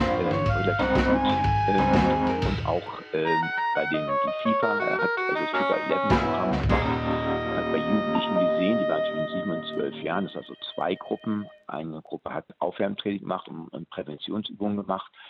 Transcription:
Already playing: F2 F3 A#3
0.00 D4 F4 C5
0.29 G1, snare, ride
0.33 C#5
0.46 G#1, kick, ride
0.50 F5
0.79 C2 D#3 G#3 C4 D#4, snare, ride
0.83 F#5
0.95 C2 D#3 G#3 C4 D#4, kick, snare, ride
1.15 G#5
1.28 F#1, snare, ride
1.44 G#1, kick, ride
1.77 C#2 D#3 G#3 C4 D#4, snare, ride
1.93 D#2 D#3 G#3 C4 D#4 F#4, kick, snare, ride
2.12 G#4
2.26 F2 A#4, snare, ride
2.42 D#1, kick, snare, crash, ride
3.27 A#5
3.42 F#5
3.59 A#5
3.75 F#5
3.94 D#5
4.09 C#5
4.27 D#5
4.45 C#5
4.62 A#4
4.79 F#4
4.98 A#4
5.17 F#4
5.35 D#4
5.53 F#3 A#3 C#4
5.73 D#4
5.92 C#4
6.10 E1 E3 F#3 G#3 B3 C#4 E4 G#5, kick, snare, ride
6.50 C#2, snare
6.63 kick
6.69 D#1 D#2 A#2 D#3 G3 A#3 G#4 C5 D#5, kick, crash
6.73 D#4
8.15 A#5
8.36 D#5

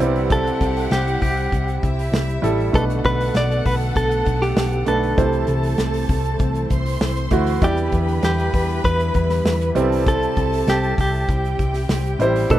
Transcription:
Already playing: G3 E4 B4
0.00 C2 C3 G3 C4 E4 G4 F#5, hi-hat pedal, open hi-hat
0.16 open hi-hat
0.30 A4, kick, hi-hat pedal, open hi-hat
0.46 hi-hat pedal, open hi-hat
0.61 C2, kick, hi-hat pedal, open hi-hat
0.76 hi-hat pedal, open hi-hat
0.91 C2 G4, snare, hi-hat pedal, open hi-hat
1.07 hi-hat pedal
1.22 C2 G4, kick, hi-hat pedal, open hi-hat
1.37 open hi-hat
1.52 C2, kick, hi-hat pedal, open hi-hat
1.68 hi-hat pedal, open hi-hat
1.83 C2 E4 E5, kick, hi-hat pedal, open hi-hat
1.99 hi-hat pedal, open hi-hat
2.12 C2, snare, hi-hat pedal, open hi-hat
2.29 hi-hat pedal
2.42 A1 G3 E4 A4, hi-hat pedal, open hi-hat
2.60 open hi-hat
2.72 B1 B2 D3 A3 B3 D4 A4 B4 F#5, kick, hi-hat pedal, open hi-hat
2.90 hi-hat pedal, open hi-hat
3.04 B1 B4, kick, hi-hat pedal, open hi-hat
3.20 hi-hat pedal, open hi-hat
3.34 B1 D5, snare, hi-hat pedal, open hi-hat
3.51 hi-hat pedal
3.65 B1 B4, kick, hi-hat pedal, open hi-hat
3.81 open hi-hat
3.96 B1 A4, kick, hi-hat pedal, open hi-hat
4.11 hi-hat pedal
4.26 B1, kick, hi-hat pedal, open hi-hat
4.42 G4, snare, open hi-hat
4.57 B1, snare, hi-hat pedal, open hi-hat
4.72 hi-hat pedal
4.86 B1 A3 D4 A4 B4, hi-hat pedal, open hi-hat
5.03 open hi-hat
5.17 C2 C3 E3 A3 C4 E4 A4 C5 A5, kick, hi-hat pedal, open hi-hat
5.33 hi-hat pedal, open hi-hat
5.47 C2, hi-hat pedal, open hi-hat
5.63 hi-hat pedal, open hi-hat
5.78 C2, snare, hi-hat pedal, open hi-hat
5.93 hi-hat pedal, open hi-hat
6.08 C2, kick, hi-hat pedal, open hi-hat
6.24 hi-hat pedal, open hi-hat
6.39 C2, kick, hi-hat pedal, open hi-hat
6.55 hi-hat pedal, open hi-hat
6.70 C2 C5 C6, kick, hi-hat pedal, open hi-hat
6.85 hi-hat pedal, open hi-hat
7.01 C2, snare, hi-hat pedal, open hi-hat
7.16 hi-hat pedal, open hi-hat
7.31 D2 A3 E4 F#4, kick, hi-hat pedal, open hi-hat
7.46 hi-hat pedal, open hi-hat
7.61 E2 D3 E3 G3 B3 E4 G4 B4 D5 B5, kick, hi-hat pedal, open hi-hat
7.77 hi-hat pedal
7.92 E2, kick, hi-hat pedal, open hi-hat
8.08 open hi-hat
8.23 E2 G4, snare, hi-hat pedal, open hi-hat
8.38 hi-hat pedal
8.54 E2, kick, hi-hat pedal, open hi-hat
8.69 open hi-hat
8.84 E2 B4, kick, hi-hat pedal, open hi-hat
9.00 hi-hat pedal, open hi-hat
9.14 E2, kick, hi-hat pedal, open hi-hat
9.30 snare, hi-hat pedal, open hi-hat
9.45 E2, snare, hi-hat pedal, open hi-hat
9.61 hi-hat pedal, open hi-hat
9.75 C2 C3 G3 C4 E4 A4 A5, hi-hat pedal, open hi-hat
9.92 hi-hat pedal, open hi-hat
10.07 A4, kick, hi-hat pedal, open hi-hat
10.22 hi-hat pedal, open hi-hat
10.37 C2, kick, hi-hat pedal, open hi-hat
10.53 hi-hat pedal, open hi-hat
10.67 C2 G4, snare, hi-hat pedal, open hi-hat
10.83 hi-hat pedal
10.98 C2 G4, kick, hi-hat pedal, open hi-hat
11.13 open hi-hat
11.28 C2 G4 G5, kick, hi-hat pedal, open hi-hat
11.45 hi-hat pedal, open hi-hat
11.59 C2, kick, hi-hat pedal, open hi-hat
11.74 snare, hi-hat pedal, open hi-hat
11.89 C2, snare, hi-hat pedal, open hi-hat
12.05 hi-hat pedal, open hi-hat
12.19 A1 G3 E4 C5, hi-hat pedal, open hi-hat
12.35 hi-hat pedal, open hi-hat
12.50 B1 B2 D3 A3 B3 D4 F#4 A4 B4 F#5, kick, hi-hat pedal, open hi-hat

